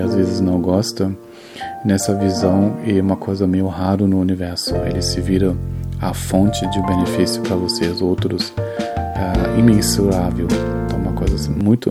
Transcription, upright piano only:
<<
  \new Staff \with { instrumentName = "Upright piano" } { \time 6/8 \key bes \major \tempo 4. = 52 << { r2 g''8 <d'' f''>16 <bes' d''>16~ | <bes' d''>16 r2 r8. | r2 r16 <d'' f''>16 <f'' a''>16 <a'' c'''>16~ | <a'' c'''>16 r4. r16 <bes' d''>16 <d'' f''>16 g''16 <f'' a''>16~ |
<f'' a''>16 r2 r8. | } \\ { <bes f' a' d''>2. | <bes ees' ges' ees''>2. | <c' f' a' ees''>2. | <bes f' a' c'' d''>2. |
<bes f' a' des'' d''>4 r8 <bes f' a' c''>4 r8 | } >> }
  \new Staff \with { instrumentName = "Upright piano" } { \clef bass \time 6/8 \key bes \major bes,4. r4. | ees4. r4. | r2. | bes,4. r4. |
bes,4. r4. | }
>>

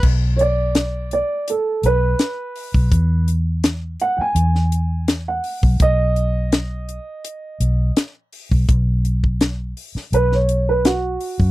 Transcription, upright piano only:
\new Staff \with { instrumentName = "Upright piano" } { \time 4/4 \key b \mixolydian \tempo 4 = 83 r8 <cis'' d''>4 d''8 a'8 b'4.~ | b'8 r4 fis''16 <g'' gis''>4. fis''8. | dis''2. r4 | r2 b'16 cis''8 b'16 fis'4 | }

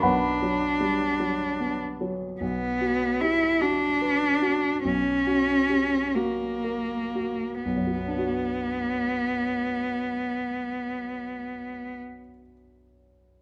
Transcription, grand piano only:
\new Staff \with { instrumentName = "Grand piano" } { \time 6/8 \key b \minor \tempo 4. = 43 << { <b' fis'' b''>2~ <b' fis'' b''>8 r8 | r2. | r2. | <b,, fis, fis b d' fis'>2.~ |
<b,, fis, fis b d' fis'>2. | } \\ { b,,8 fis8 g8 fis8 b8 fis8 | b,,8 fis'8 g'8 fis'8 b'8 fis'8 | b,,8 fis'8 g'8 fis'8 ais'8 fis'8 | r2. |
r2. | } >> }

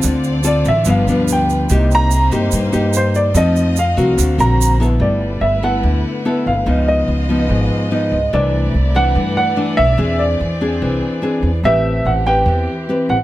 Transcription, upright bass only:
\new Staff \with { instrumentName = "Upright bass" } { \clef bass \time 4/4 \key d \phrygian \tempo 4 = 145 d,4. a,,8 g,,8 d,4. | c,4. g,8 g,8 g,4. | f,4. c,8 d,8 bes,,4. | \key g \major g,,4 g,,4 d,8 r4 g,,8 |
cis,4 cis,4 gis,,8 r4 cis,8 | c,4 c,4 g,8 r4 b,,8 | e,4 e,4 bis,,8 r4 e,8 | a,,4 a,,4 e,8 r4 a,,8 | }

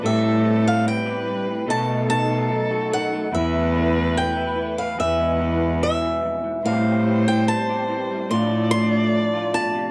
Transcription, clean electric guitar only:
\new Staff \with { instrumentName = "Clean electric guitar" } { \time 4/4 \key a \minor \tempo 4 = 73 << { <e g c' g'>16 g16 c'16 g16 c'16 g'8. <dis a dis' fis'>16 a16 dis'16 a16 dis'16 fis'16 dis'16 a16 | e'16 a16 b16 a16 b16 e'16 b16 a16 gis'16 gis16 b16 gis16 b16 gis'8. | <e g c' g'>16 g16 c'16 g16 c'16 g'16 c'16 g16 <f a d' f'>16 a16 d'16 a16 d'16 f'8. | } \\ { a,8 e8 e,8 g,16 a,16 b,8 dis8 fis,8 dis8 | e,8 e8 b,8 e8 e,8 e8 b,8 f,16 gis,16 | a,8 e8 e,8 e8 a,8 f8 a,8 b,16 c16 | } >> }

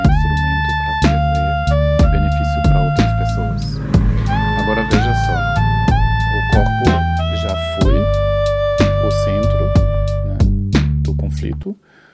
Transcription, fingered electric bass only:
\new Staff \with { instrumentName = "Fingered electric bass" } { \clef bass \time 12/8 \key d \minor \tempo 4. = 62 d,4. d,4 d,8 d,4 d8 a,,4. | a,,4. a,,4 a,,8 a,,4 a,8 e,4. | g,,4. g,,4 g,,8 g,,4 g,8 d,4. | }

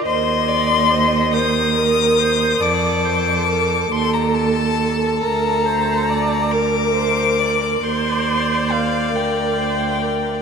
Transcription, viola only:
\new Staff \with { instrumentName = "Viola" } { \time 12/8 \key bes \major \tempo 4. = 46 ees''4. c''8 bes'8 c''8 d''8 c''8 bes'8 a'4. | bes'8 c''8 d''8 bes'4. c''4. bes'8 c''8 bes'8 | }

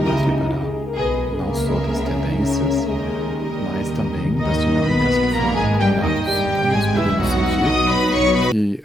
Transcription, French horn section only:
\new Staff \with { instrumentName = "French horn section" } { \time 3/4 \key gis \minor \tempo 4 = 128 e'8 dis'8 g'16 gis'8 ais'16 b'8. gis'16 | ais8 gis8 b16 cis'8 dis'16 cis'8. ais16 | gis4 g4. r8 | dis4 b4 ais8 gis8 |
g8 dis8 g4 gis8 e8 | <b dis'>2. | }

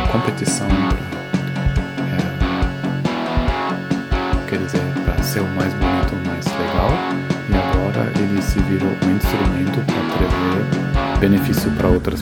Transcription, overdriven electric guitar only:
\new Staff \with { instrumentName = "Overdriven electric guitar" } { \clef bass \time 4/4 \key fis \minor \tempo 4 = 140 <fis, cis fis>8 <fis, cis>8 <fis, cis>8 <fis, cis fis>8 <fis, cis>8 <fis, cis>8 <fis, cis>8 <fis, cis>8 | <fis, cis>8 <fis, cis>8 <fis, cis>8 <fis, cis fis>8 <fis, cis>8 <fis, cis>8 <e, b, e>8 <e, b, e>8 | <fis, cis fis>8 <fis, cis>8 <fis, cis>8 <fis, cis fis>8 <fis, cis>8 <fis, cis>8 <fis, cis>8 <fis, cis>8 | <fis, cis>8 <fis, cis>8 <fis, cis>8 <fis, cis fis>8 <fis, cis>8 <fis, cis>8 <cis gis cis'>8 <cis gis cis'>8 |
<fis, cis fis>8 <fis, cis>8 <fis, cis>8 <fis, cis fis>8 <fis, cis>8 <fis, cis>8 <fis, cis>8 <fis, cis>8 | <fis, cis>8 <fis, cis>8 <fis, cis>8 <fis, cis fis>8 <fis, cis>8 <fis, cis>8 <e, b, e>8 <e, b, e>8 | <fis, cis fis>8 <fis, cis>8 <fis, cis>8 <fis, cis fis>8 <fis, cis>8 <fis, cis>8 <fis, cis>8 <fis, cis>8 | }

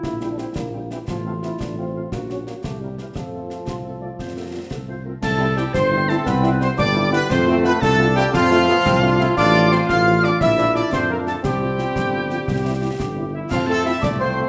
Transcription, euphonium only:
\new Staff \with { instrumentName = "Euphonium" } { \time 6/8 \key f \major \tempo 4. = 116 e'8. d'16 c'8 bes4 e8 | f8 a8 e'8 d'8 c'4 | bes8 des'8 bes8 a8 g8 e8 | f2.~ |
f2~ f8 r8 | \key c \major a4 g8 c'4 a8 | b4 c'8 d'4 b8 | c'4 b8 a4 g8 |
f2. | \key f \major d'4 c'8 f'4 d'8 | e'4 d'8 c'8 bes8 a8 | g2.~ |
g2~ g8 e8 | f8 a8 e'8 d'8 c'4 | }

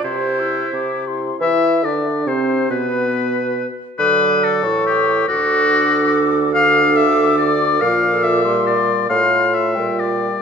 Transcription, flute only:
\new Staff \with { instrumentName = "Flute" } { \time 2/4 \key c \major \tempo 4 = 93 c'''8 e'''8 d'''8 c'''8 | \key d \mixolydian \tuplet 3/2 { e''4 d''8~ d''8 c''4 } | b'4. r8 | d'''4 cis'''4 |
d'''2 | \key d \minor d'''2 | d'''4 c'''4 | c'''4 g''4 | }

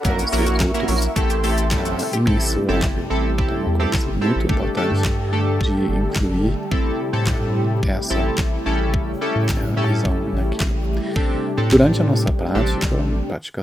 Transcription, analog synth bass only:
\new Staff \with { instrumentName = "Analog synth bass" } { \clef bass \time 4/4 \key a \dorian \tempo 4 = 108 ais,,8 ais,,4 ais,,8 a,,2 | a,,8. g,,8. a,,4 e,8 r16 g,,16 r16 a,,16 | g,,8 r16 g,4.~ g,16 g,,8 g,,4 | a,,8 r16 a,4.~ a,16 a,,8 a,,8 a,,8~ |
a,,8. a,4.~ a,16 a,,8 a,,4 | a,,8 r16 a,4.~ a,16 a,,8 a,,4 | }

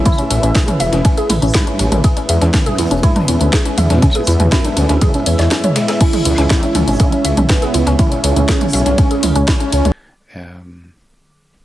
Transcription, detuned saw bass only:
\new Staff \with { instrumentName = "Detuned saw bass" } { \clef bass \time 4/4 \key cis \minor \tempo 4 = 121 r8 a,,16 a,,16 r8 e,,16 e,,16 r8 a,,16 a,,16 r8 a,,16 a,,16 | r8 e,16 e,16 r8 e,16 e,,16 r8 e,16 d,16 r8 e,16 e,16 | r8 e,16 e,16 r8 d,16 d,16 r8 e,16 e,16 r4 | r8 cis,16 cis,16 r8 cis,16 gis,,16 r8 cis,16 b,,16 r8 cis,16 cis,16 |
r8 cis,16 cis,16 r8 b,,16 b,,16 r8 cis,16 cis,16 r8 cis,16 cis,16 | }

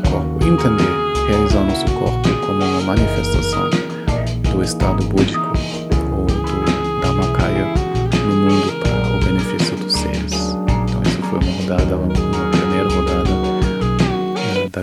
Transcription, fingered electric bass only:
\new Staff \with { instrumentName = "Fingered electric bass" } { \clef bass \time 4/4 \key dis \phrygian \tempo 4 = 82 dis,4. cis,4 r16 ais,,8 r8. | fis,,4 r8 ais,,4 gis,,8. r8. | cis,4. b,,4 r16 ais,,8 r8. | ais,,4 r8 d,4 ais,,8. r8. |
dis,4. cis,4 r16 b,,8 r8. | }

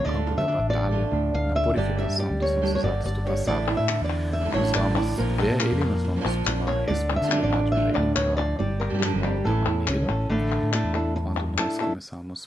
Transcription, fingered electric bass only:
\new Staff \with { instrumentName = "Fingered electric bass" } { \clef bass \time 4/4 \tempo 4 = 140 d,8. d8 a,,4~ a,,16 d,8 d,4 | g,,8. g,8 d,4~ d,16 g,,8 g,,4 | a,,8. a,8 e,4~ e,16 a,,8 a,,4 | bes,,8. bes,8 f,4~ f,16 bes,,8 bes,,4 |
d,8. d8 a,,4~ a,,16 d,8 d,4 | g,,8. g,8 g,,8. a,,8 e,8 cis,8 a,,8 | a,,8. a,8 e,2 r8. | }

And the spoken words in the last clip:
campo da batalha na purificação dos nossos atos do passado. Nós vamos ver ele, nós vamos tomar responsabilidade para ele para uma outra maneira. Quando nós começamos,